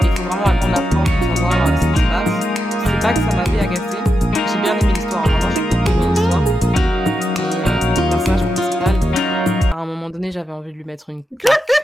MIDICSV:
0, 0, Header, 1, 7, 480
1, 0, Start_track
1, 0, Key_signature, -6, "minor"
1, 0, Tempo, 600000
1, 1570, Time_signature, 4, 2, 24, 8
1, 7775, End_track
2, 0, Start_track
2, 0, Title_t, "Analog synth pad"
2, 0, Program_c, 0, 89
2, 0, Note_on_c, 0, 73, 84
2, 0, Note_on_c, 0, 77, 77
2, 0, Note_on_c, 0, 87, 89
2, 1538, Note_off_c, 0, 77, 0
2, 1542, Note_off_c, 0, 73, 0
2, 1568, Note_on_c, 0, 70, 82
2, 1568, Note_on_c, 0, 80, 76
2, 1570, Note_on_c, 0, 77, 77
2, 3470, Note_off_c, 0, 80, 0
2, 3486, Note_on_c, 0, 82, 80
2, 5377, Note_off_c, 0, 70, 0
2, 5389, Note_off_c, 0, 82, 0
2, 5412, Note_on_c, 0, 73, 85
2, 7302, Note_off_c, 0, 87, 0
2, 7335, Note_on_c, 0, 85, 96
2, 7775, Note_off_c, 0, 73, 0
2, 7775, Note_off_c, 0, 77, 0
2, 7775, Note_off_c, 0, 85, 0
2, 7775, End_track
3, 0, Start_track
3, 0, Title_t, "Nylon-string guitar"
3, 0, Program_c, 1, 24
3, 4690, Note_on_c, 1, 68, 100
3, 4932, Note_off_c, 1, 68, 0
3, 4935, Note_on_c, 1, 70, 109
3, 5412, Note_off_c, 1, 70, 0
3, 5416, Note_on_c, 1, 66, 113
3, 5897, Note_off_c, 1, 66, 0
3, 5906, Note_on_c, 1, 66, 95
3, 6382, Note_off_c, 1, 66, 0
3, 6385, Note_on_c, 1, 65, 104
3, 6852, Note_off_c, 1, 65, 0
3, 6862, Note_on_c, 1, 65, 95
3, 7029, Note_off_c, 1, 65, 0
3, 7046, Note_on_c, 1, 65, 61
3, 7095, Note_off_c, 1, 65, 0
3, 7105, Note_on_c, 1, 63, 78
3, 7775, Note_off_c, 1, 63, 0
3, 7775, End_track
4, 0, Start_track
4, 0, Title_t, "Synth arpeggio sound"
4, 0, Program_c, 2, 84
4, 368, Note_on_c, 2, 65, 75
4, 435, Note_off_c, 2, 65, 0
4, 606, Note_on_c, 2, 61, 84
4, 675, Note_off_c, 2, 61, 0
4, 969, Note_on_c, 2, 65, 73
4, 1076, Note_off_c, 2, 65, 0
4, 1085, Note_on_c, 2, 65, 77
4, 1198, Note_off_c, 2, 65, 0
4, 1329, Note_on_c, 2, 61, 79
4, 1440, Note_off_c, 2, 61, 0
4, 1567, Note_on_c, 2, 63, 80
4, 1635, Note_off_c, 2, 63, 0
4, 1808, Note_on_c, 2, 65, 75
4, 1920, Note_off_c, 2, 65, 0
4, 2288, Note_on_c, 2, 68, 79
4, 2356, Note_off_c, 2, 68, 0
4, 2526, Note_on_c, 2, 63, 78
4, 2595, Note_off_c, 2, 63, 0
4, 2766, Note_on_c, 2, 65, 75
4, 2879, Note_off_c, 2, 65, 0
4, 3246, Note_on_c, 2, 68, 80
4, 3314, Note_off_c, 2, 68, 0
4, 3484, Note_on_c, 2, 63, 88
4, 3554, Note_off_c, 2, 63, 0
4, 3726, Note_on_c, 2, 65, 73
4, 3839, Note_off_c, 2, 65, 0
4, 4208, Note_on_c, 2, 68, 76
4, 4275, Note_off_c, 2, 68, 0
4, 4448, Note_on_c, 2, 63, 86
4, 4516, Note_off_c, 2, 63, 0
4, 4688, Note_on_c, 2, 65, 77
4, 4800, Note_off_c, 2, 65, 0
4, 5168, Note_on_c, 2, 68, 74
4, 5236, Note_off_c, 2, 68, 0
4, 5408, Note_on_c, 2, 61, 82
4, 5476, Note_off_c, 2, 61, 0
4, 5647, Note_on_c, 2, 63, 69
4, 5759, Note_off_c, 2, 63, 0
4, 6126, Note_on_c, 2, 65, 82
4, 6194, Note_off_c, 2, 65, 0
4, 6369, Note_on_c, 2, 61, 82
4, 6436, Note_off_c, 2, 61, 0
4, 6608, Note_on_c, 2, 63, 78
4, 6720, Note_off_c, 2, 63, 0
4, 7086, Note_on_c, 2, 65, 78
4, 7154, Note_off_c, 2, 65, 0
4, 7329, Note_on_c, 2, 61, 78
4, 7396, Note_off_c, 2, 61, 0
4, 7568, Note_on_c, 2, 63, 77
4, 7680, Note_off_c, 2, 63, 0
4, 7775, End_track
5, 0, Start_track
5, 0, Title_t, "Clean electric guitar"
5, 0, Program_c, 3, 27
5, 0, Note_on_c, 3, 54, 94
5, 0, Note_on_c, 3, 61, 81
5, 0, Note_on_c, 3, 63, 81
5, 0, Note_on_c, 3, 65, 87
5, 0, Note_on_c, 3, 70, 105
5, 331, Note_off_c, 3, 54, 0
5, 336, Note_off_c, 3, 61, 0
5, 341, Note_off_c, 3, 63, 0
5, 347, Note_off_c, 3, 65, 0
5, 353, Note_off_c, 3, 70, 0
5, 359, Note_on_c, 3, 54, 71
5, 364, Note_on_c, 3, 61, 69
5, 371, Note_on_c, 3, 63, 63
5, 374, Note_on_c, 3, 65, 68
5, 382, Note_on_c, 3, 70, 86
5, 821, Note_off_c, 3, 54, 0
5, 825, Note_off_c, 3, 61, 0
5, 826, Note_off_c, 3, 63, 0
5, 829, Note_off_c, 3, 65, 0
5, 833, Note_off_c, 3, 70, 0
5, 839, Note_on_c, 3, 54, 84
5, 843, Note_on_c, 3, 61, 80
5, 849, Note_on_c, 3, 63, 79
5, 855, Note_on_c, 3, 65, 75
5, 861, Note_on_c, 3, 73, 95
5, 1178, Note_off_c, 3, 54, 0
5, 1180, Note_off_c, 3, 61, 0
5, 1183, Note_off_c, 3, 63, 0
5, 1186, Note_off_c, 3, 65, 0
5, 1189, Note_off_c, 3, 73, 0
5, 1202, Note_on_c, 3, 54, 82
5, 1206, Note_on_c, 3, 61, 77
5, 1212, Note_on_c, 3, 63, 74
5, 1218, Note_on_c, 3, 65, 74
5, 1223, Note_on_c, 3, 70, 92
5, 1536, Note_off_c, 3, 54, 0
5, 1538, Note_off_c, 3, 61, 0
5, 1542, Note_off_c, 3, 63, 0
5, 1545, Note_off_c, 3, 65, 0
5, 1547, Note_off_c, 3, 70, 0
5, 1549, Note_on_c, 3, 56, 92
5, 1562, Note_on_c, 3, 58, 86
5, 1571, Note_on_c, 3, 63, 86
5, 1582, Note_on_c, 3, 65, 90
5, 1593, Note_on_c, 3, 70, 100
5, 2252, Note_off_c, 3, 56, 0
5, 2258, Note_off_c, 3, 58, 0
5, 2263, Note_off_c, 3, 63, 0
5, 2268, Note_off_c, 3, 65, 0
5, 2268, Note_on_c, 3, 56, 69
5, 2274, Note_off_c, 3, 70, 0
5, 2281, Note_on_c, 3, 58, 69
5, 2290, Note_on_c, 3, 63, 67
5, 2301, Note_on_c, 3, 65, 69
5, 2312, Note_on_c, 3, 70, 82
5, 3451, Note_off_c, 3, 56, 0
5, 3457, Note_off_c, 3, 58, 0
5, 3462, Note_off_c, 3, 63, 0
5, 3463, Note_on_c, 3, 56, 94
5, 3467, Note_off_c, 3, 65, 0
5, 3473, Note_off_c, 3, 70, 0
5, 3475, Note_on_c, 3, 58, 86
5, 3485, Note_on_c, 3, 63, 89
5, 3498, Note_on_c, 3, 65, 84
5, 3508, Note_on_c, 3, 70, 104
5, 4169, Note_off_c, 3, 56, 0
5, 4174, Note_off_c, 3, 58, 0
5, 4180, Note_off_c, 3, 63, 0
5, 4186, Note_off_c, 3, 65, 0
5, 4188, Note_on_c, 3, 56, 76
5, 4191, Note_off_c, 3, 70, 0
5, 4197, Note_on_c, 3, 58, 74
5, 4210, Note_on_c, 3, 63, 68
5, 4222, Note_on_c, 3, 65, 70
5, 4232, Note_on_c, 3, 70, 79
5, 5371, Note_off_c, 3, 56, 0
5, 5376, Note_off_c, 3, 58, 0
5, 5382, Note_off_c, 3, 63, 0
5, 5388, Note_off_c, 3, 65, 0
5, 5389, Note_on_c, 3, 54, 96
5, 5393, Note_off_c, 3, 70, 0
5, 5398, Note_on_c, 3, 61, 89
5, 5410, Note_on_c, 3, 63, 88
5, 5420, Note_on_c, 3, 77, 86
5, 5431, Note_on_c, 3, 70, 105
5, 6092, Note_off_c, 3, 54, 0
5, 6096, Note_off_c, 3, 61, 0
5, 6102, Note_off_c, 3, 63, 0
5, 6107, Note_off_c, 3, 77, 0
5, 6107, Note_on_c, 3, 54, 73
5, 6113, Note_off_c, 3, 70, 0
5, 6120, Note_on_c, 3, 61, 70
5, 6131, Note_on_c, 3, 63, 69
5, 6142, Note_on_c, 3, 77, 71
5, 6154, Note_on_c, 3, 70, 82
5, 7291, Note_off_c, 3, 54, 0
5, 7297, Note_off_c, 3, 61, 0
5, 7302, Note_off_c, 3, 63, 0
5, 7305, Note_on_c, 3, 54, 95
5, 7308, Note_off_c, 3, 77, 0
5, 7314, Note_off_c, 3, 70, 0
5, 7314, Note_on_c, 3, 61, 87
5, 7326, Note_on_c, 3, 63, 88
5, 7336, Note_on_c, 3, 65, 89
5, 7348, Note_on_c, 3, 70, 106
5, 7775, Note_off_c, 3, 54, 0
5, 7775, Note_off_c, 3, 61, 0
5, 7775, Note_off_c, 3, 63, 0
5, 7775, Note_off_c, 3, 65, 0
5, 7775, Note_off_c, 3, 70, 0
5, 7775, End_track
6, 0, Start_track
6, 0, Title_t, "Fretless electric bass"
6, 0, Program_c, 4, 35
6, 369, Note_on_c, 4, 34, 104
6, 451, Note_off_c, 4, 34, 0
6, 494, Note_on_c, 4, 34, 81
6, 571, Note_off_c, 4, 34, 0
6, 732, Note_on_c, 4, 39, 98
6, 974, Note_off_c, 4, 39, 0
6, 974, Note_on_c, 4, 34, 87
6, 1330, Note_off_c, 4, 34, 0
6, 1330, Note_on_c, 4, 39, 91
6, 1412, Note_off_c, 4, 39, 0
6, 1451, Note_on_c, 4, 39, 84
6, 1530, Note_off_c, 4, 39, 0
6, 1569, Note_on_c, 4, 34, 99
6, 1651, Note_off_c, 4, 34, 0
6, 2288, Note_on_c, 4, 29, 104
6, 2371, Note_off_c, 4, 29, 0
6, 2410, Note_on_c, 4, 41, 78
6, 2489, Note_off_c, 4, 41, 0
6, 2526, Note_on_c, 4, 34, 77
6, 2689, Note_off_c, 4, 34, 0
6, 2767, Note_on_c, 4, 39, 86
6, 2850, Note_off_c, 4, 39, 0
6, 3370, Note_on_c, 4, 34, 81
6, 3449, Note_off_c, 4, 34, 0
6, 4209, Note_on_c, 4, 29, 107
6, 4291, Note_off_c, 4, 29, 0
6, 4331, Note_on_c, 4, 41, 78
6, 4410, Note_off_c, 4, 41, 0
6, 4572, Note_on_c, 4, 34, 98
6, 4812, Note_off_c, 4, 34, 0
6, 4812, Note_on_c, 4, 41, 94
6, 5170, Note_off_c, 4, 41, 0
6, 5170, Note_on_c, 4, 34, 89
6, 5252, Note_off_c, 4, 34, 0
6, 5293, Note_on_c, 4, 34, 86
6, 5371, Note_off_c, 4, 34, 0
6, 5409, Note_on_c, 4, 39, 101
6, 5491, Note_off_c, 4, 39, 0
6, 6131, Note_on_c, 4, 34, 112
6, 6212, Note_off_c, 4, 34, 0
6, 6254, Note_on_c, 4, 34, 79
6, 6331, Note_off_c, 4, 34, 0
6, 6371, Note_on_c, 4, 39, 78
6, 6532, Note_off_c, 4, 39, 0
6, 6608, Note_on_c, 4, 42, 91
6, 6691, Note_off_c, 4, 42, 0
6, 7211, Note_on_c, 4, 39, 90
6, 7290, Note_off_c, 4, 39, 0
6, 7775, End_track
7, 0, Start_track
7, 0, Title_t, "Drums"
7, 11, Note_on_c, 9, 36, 63
7, 14, Note_on_c, 9, 42, 27
7, 17, Note_on_c, 9, 69, 44
7, 91, Note_off_c, 9, 36, 0
7, 94, Note_off_c, 9, 42, 0
7, 97, Note_off_c, 9, 69, 0
7, 131, Note_on_c, 9, 26, 77
7, 131, Note_on_c, 9, 42, 63
7, 134, Note_on_c, 9, 69, 35
7, 211, Note_off_c, 9, 26, 0
7, 211, Note_off_c, 9, 42, 0
7, 214, Note_off_c, 9, 69, 0
7, 253, Note_on_c, 9, 42, 43
7, 333, Note_off_c, 9, 42, 0
7, 368, Note_on_c, 9, 36, 113
7, 372, Note_on_c, 9, 69, 81
7, 448, Note_off_c, 9, 36, 0
7, 452, Note_off_c, 9, 69, 0
7, 493, Note_on_c, 9, 42, 43
7, 496, Note_on_c, 9, 69, 48
7, 573, Note_off_c, 9, 42, 0
7, 576, Note_off_c, 9, 69, 0
7, 609, Note_on_c, 9, 42, 58
7, 612, Note_on_c, 9, 69, 33
7, 689, Note_off_c, 9, 42, 0
7, 692, Note_off_c, 9, 69, 0
7, 732, Note_on_c, 9, 42, 31
7, 812, Note_off_c, 9, 42, 0
7, 848, Note_on_c, 9, 36, 97
7, 849, Note_on_c, 9, 26, 77
7, 849, Note_on_c, 9, 64, 56
7, 852, Note_on_c, 9, 69, 78
7, 928, Note_off_c, 9, 36, 0
7, 929, Note_off_c, 9, 26, 0
7, 929, Note_off_c, 9, 64, 0
7, 932, Note_off_c, 9, 69, 0
7, 974, Note_on_c, 9, 69, 44
7, 1054, Note_off_c, 9, 69, 0
7, 1090, Note_on_c, 9, 42, 60
7, 1093, Note_on_c, 9, 69, 33
7, 1170, Note_off_c, 9, 42, 0
7, 1173, Note_off_c, 9, 69, 0
7, 1211, Note_on_c, 9, 42, 27
7, 1291, Note_off_c, 9, 42, 0
7, 1330, Note_on_c, 9, 69, 78
7, 1410, Note_off_c, 9, 69, 0
7, 1454, Note_on_c, 9, 42, 26
7, 1457, Note_on_c, 9, 69, 45
7, 1534, Note_off_c, 9, 42, 0
7, 1537, Note_off_c, 9, 69, 0
7, 1568, Note_on_c, 9, 36, 110
7, 1571, Note_on_c, 9, 42, 65
7, 1574, Note_on_c, 9, 69, 33
7, 1648, Note_off_c, 9, 36, 0
7, 1651, Note_off_c, 9, 42, 0
7, 1654, Note_off_c, 9, 69, 0
7, 1809, Note_on_c, 9, 64, 60
7, 1813, Note_on_c, 9, 69, 69
7, 1889, Note_off_c, 9, 64, 0
7, 1893, Note_off_c, 9, 69, 0
7, 1931, Note_on_c, 9, 42, 27
7, 1934, Note_on_c, 9, 69, 44
7, 2011, Note_off_c, 9, 42, 0
7, 2014, Note_off_c, 9, 69, 0
7, 2048, Note_on_c, 9, 26, 80
7, 2048, Note_on_c, 9, 42, 64
7, 2052, Note_on_c, 9, 69, 35
7, 2128, Note_off_c, 9, 26, 0
7, 2128, Note_off_c, 9, 42, 0
7, 2132, Note_off_c, 9, 69, 0
7, 2170, Note_on_c, 9, 42, 45
7, 2250, Note_off_c, 9, 42, 0
7, 2290, Note_on_c, 9, 69, 77
7, 2370, Note_off_c, 9, 69, 0
7, 2410, Note_on_c, 9, 42, 44
7, 2414, Note_on_c, 9, 69, 43
7, 2490, Note_off_c, 9, 42, 0
7, 2494, Note_off_c, 9, 69, 0
7, 2526, Note_on_c, 9, 42, 59
7, 2529, Note_on_c, 9, 69, 31
7, 2606, Note_off_c, 9, 42, 0
7, 2609, Note_off_c, 9, 69, 0
7, 2647, Note_on_c, 9, 42, 32
7, 2727, Note_off_c, 9, 42, 0
7, 2766, Note_on_c, 9, 26, 72
7, 2767, Note_on_c, 9, 36, 59
7, 2769, Note_on_c, 9, 69, 77
7, 2846, Note_off_c, 9, 26, 0
7, 2847, Note_off_c, 9, 36, 0
7, 2849, Note_off_c, 9, 69, 0
7, 2887, Note_on_c, 9, 64, 81
7, 2890, Note_on_c, 9, 69, 45
7, 2967, Note_off_c, 9, 64, 0
7, 2970, Note_off_c, 9, 69, 0
7, 3006, Note_on_c, 9, 42, 65
7, 3009, Note_on_c, 9, 69, 31
7, 3086, Note_off_c, 9, 42, 0
7, 3089, Note_off_c, 9, 69, 0
7, 3131, Note_on_c, 9, 42, 29
7, 3211, Note_off_c, 9, 42, 0
7, 3246, Note_on_c, 9, 36, 101
7, 3246, Note_on_c, 9, 64, 81
7, 3249, Note_on_c, 9, 69, 78
7, 3326, Note_off_c, 9, 36, 0
7, 3326, Note_off_c, 9, 64, 0
7, 3329, Note_off_c, 9, 69, 0
7, 3368, Note_on_c, 9, 42, 26
7, 3371, Note_on_c, 9, 69, 43
7, 3448, Note_off_c, 9, 42, 0
7, 3451, Note_off_c, 9, 69, 0
7, 3481, Note_on_c, 9, 42, 69
7, 3484, Note_on_c, 9, 69, 33
7, 3561, Note_off_c, 9, 42, 0
7, 3564, Note_off_c, 9, 69, 0
7, 3726, Note_on_c, 9, 69, 77
7, 3806, Note_off_c, 9, 69, 0
7, 3847, Note_on_c, 9, 42, 30
7, 3849, Note_on_c, 9, 36, 58
7, 3850, Note_on_c, 9, 69, 41
7, 3927, Note_off_c, 9, 42, 0
7, 3929, Note_off_c, 9, 36, 0
7, 3930, Note_off_c, 9, 69, 0
7, 3963, Note_on_c, 9, 26, 74
7, 3963, Note_on_c, 9, 42, 69
7, 3966, Note_on_c, 9, 69, 33
7, 4043, Note_off_c, 9, 26, 0
7, 4043, Note_off_c, 9, 42, 0
7, 4046, Note_off_c, 9, 69, 0
7, 4088, Note_on_c, 9, 42, 43
7, 4168, Note_off_c, 9, 42, 0
7, 4206, Note_on_c, 9, 36, 107
7, 4208, Note_on_c, 9, 69, 71
7, 4286, Note_off_c, 9, 36, 0
7, 4288, Note_off_c, 9, 69, 0
7, 4329, Note_on_c, 9, 42, 44
7, 4332, Note_on_c, 9, 69, 44
7, 4409, Note_off_c, 9, 42, 0
7, 4412, Note_off_c, 9, 69, 0
7, 4446, Note_on_c, 9, 42, 63
7, 4449, Note_on_c, 9, 69, 31
7, 4526, Note_off_c, 9, 42, 0
7, 4529, Note_off_c, 9, 69, 0
7, 4571, Note_on_c, 9, 42, 33
7, 4651, Note_off_c, 9, 42, 0
7, 4687, Note_on_c, 9, 36, 96
7, 4690, Note_on_c, 9, 26, 75
7, 4690, Note_on_c, 9, 64, 63
7, 4693, Note_on_c, 9, 69, 71
7, 4767, Note_off_c, 9, 36, 0
7, 4770, Note_off_c, 9, 26, 0
7, 4770, Note_off_c, 9, 64, 0
7, 4773, Note_off_c, 9, 69, 0
7, 4815, Note_on_c, 9, 69, 44
7, 4895, Note_off_c, 9, 69, 0
7, 4929, Note_on_c, 9, 42, 68
7, 4932, Note_on_c, 9, 69, 34
7, 5009, Note_off_c, 9, 42, 0
7, 5012, Note_off_c, 9, 69, 0
7, 5051, Note_on_c, 9, 42, 31
7, 5131, Note_off_c, 9, 42, 0
7, 5171, Note_on_c, 9, 69, 69
7, 5251, Note_off_c, 9, 69, 0
7, 5291, Note_on_c, 9, 42, 29
7, 5294, Note_on_c, 9, 69, 38
7, 5371, Note_off_c, 9, 42, 0
7, 5374, Note_off_c, 9, 69, 0
7, 5408, Note_on_c, 9, 36, 108
7, 5411, Note_on_c, 9, 42, 73
7, 5414, Note_on_c, 9, 69, 33
7, 5488, Note_off_c, 9, 36, 0
7, 5491, Note_off_c, 9, 42, 0
7, 5494, Note_off_c, 9, 69, 0
7, 5647, Note_on_c, 9, 64, 63
7, 5650, Note_on_c, 9, 69, 66
7, 5727, Note_off_c, 9, 64, 0
7, 5730, Note_off_c, 9, 69, 0
7, 5772, Note_on_c, 9, 42, 31
7, 5775, Note_on_c, 9, 69, 41
7, 5852, Note_off_c, 9, 42, 0
7, 5855, Note_off_c, 9, 69, 0
7, 5888, Note_on_c, 9, 26, 74
7, 5888, Note_on_c, 9, 42, 67
7, 5891, Note_on_c, 9, 69, 30
7, 5968, Note_off_c, 9, 26, 0
7, 5968, Note_off_c, 9, 42, 0
7, 5971, Note_off_c, 9, 69, 0
7, 6012, Note_on_c, 9, 42, 47
7, 6092, Note_off_c, 9, 42, 0
7, 6130, Note_on_c, 9, 69, 69
7, 6210, Note_off_c, 9, 69, 0
7, 6251, Note_on_c, 9, 42, 45
7, 6254, Note_on_c, 9, 69, 41
7, 6331, Note_off_c, 9, 42, 0
7, 6334, Note_off_c, 9, 69, 0
7, 6366, Note_on_c, 9, 42, 65
7, 6369, Note_on_c, 9, 69, 30
7, 6446, Note_off_c, 9, 42, 0
7, 6449, Note_off_c, 9, 69, 0
7, 6491, Note_on_c, 9, 42, 36
7, 6571, Note_off_c, 9, 42, 0
7, 6607, Note_on_c, 9, 26, 78
7, 6608, Note_on_c, 9, 36, 55
7, 6610, Note_on_c, 9, 69, 75
7, 6687, Note_off_c, 9, 26, 0
7, 6688, Note_off_c, 9, 36, 0
7, 6690, Note_off_c, 9, 69, 0
7, 6730, Note_on_c, 9, 64, 77
7, 6733, Note_on_c, 9, 69, 43
7, 6810, Note_off_c, 9, 64, 0
7, 6813, Note_off_c, 9, 69, 0
7, 6850, Note_on_c, 9, 42, 69
7, 6853, Note_on_c, 9, 69, 33
7, 6930, Note_off_c, 9, 42, 0
7, 6933, Note_off_c, 9, 69, 0
7, 6973, Note_on_c, 9, 42, 32
7, 7053, Note_off_c, 9, 42, 0
7, 7087, Note_on_c, 9, 36, 94
7, 7089, Note_on_c, 9, 64, 85
7, 7092, Note_on_c, 9, 69, 71
7, 7167, Note_off_c, 9, 36, 0
7, 7169, Note_off_c, 9, 64, 0
7, 7172, Note_off_c, 9, 69, 0
7, 7212, Note_on_c, 9, 42, 30
7, 7215, Note_on_c, 9, 69, 39
7, 7292, Note_off_c, 9, 42, 0
7, 7295, Note_off_c, 9, 69, 0
7, 7330, Note_on_c, 9, 42, 72
7, 7333, Note_on_c, 9, 69, 34
7, 7410, Note_off_c, 9, 42, 0
7, 7413, Note_off_c, 9, 69, 0
7, 7570, Note_on_c, 9, 64, 61
7, 7573, Note_on_c, 9, 69, 72
7, 7650, Note_off_c, 9, 64, 0
7, 7653, Note_off_c, 9, 69, 0
7, 7689, Note_on_c, 9, 36, 61
7, 7691, Note_on_c, 9, 42, 30
7, 7694, Note_on_c, 9, 69, 39
7, 7769, Note_off_c, 9, 36, 0
7, 7771, Note_off_c, 9, 42, 0
7, 7774, Note_off_c, 9, 69, 0
7, 7775, End_track
0, 0, End_of_file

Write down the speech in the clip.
Et il faut vraiment attendre la fin pour savoir euh, ce qui se passe. C'est pas que ça m'avait agacé. J'ai bien aimé l'histoire, hein. vraiment, j'ai beaucoup aimé l'histoire. Mais euh, personnage principal, à un moment donné, j'avais envie de lui mettre une claque.